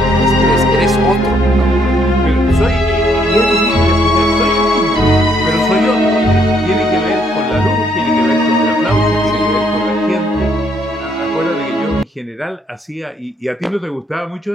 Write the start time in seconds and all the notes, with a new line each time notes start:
Already playing: F1 G#3 C4 G4 C5 A#5
0.19 C4
0.41 F4
0.62 C4
0.81 G#3 G#5
1.04 C4
1.23 C2 F4
1.46 C4
1.65 G#3
1.86 C4
2.06 F4
2.26 C4
2.47 E1 G#4 E5
2.88 G#3 E4 G#4 C#5
3.31 E6
3.73 E1 E4 C#6
4.14 G#3 E4 G#4 C#5
4.96 F#1 A3 D#4 F#4 D#5 B5
5.38 A3 D#4 F#4 D#5
5.81 E5
6.24 F#1 F#5
6.65 A3 D#4 F#4 D#5
7.10 G#5
7.54 G1 D#4 A#5
7.97 A#3 D#4 C#5
8.89 G#1 G#3 D#4 G#4 C6
9.36 G#3 D#4 G#4
9.86 C5
10.38 C#2 E4 C#5
10.90 G#3 C#4 E4 G#4
11.90 C#2 G#3 G#4